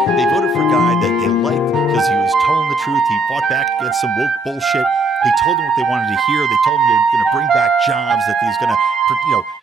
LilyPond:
<<
  \new Staff \with { instrumentName = "Accordion" } { \time 4/4 \key g \phrygian \tempo 4 = 125 aes''4 c'''4. r4 bes''16 bes''16 | g''8. c'''4 bes''16 bes''4 g''8. f''16 | g''4 r8 f''8 g''8. aes''16 bes''8 bes''16 bes''16 | g''8. c'''4 bes''16 bes''4 g''8 f''8~ |
f''8. aes''8. bes''8 c'''4. r8 | }
  \new Staff \with { instrumentName = "Steel-string acoustic guitar" } { \time 4/4 \key g \phrygian << { <f' aes'>8 f'4. <bes f' bes'>8 bes4.~ | bes1 | r1 | r1 |
r1 | } \\ { f4 ees8 f8 g,4 c8 d8 | r1 | r1 | r1 |
r1 | } >> }
>>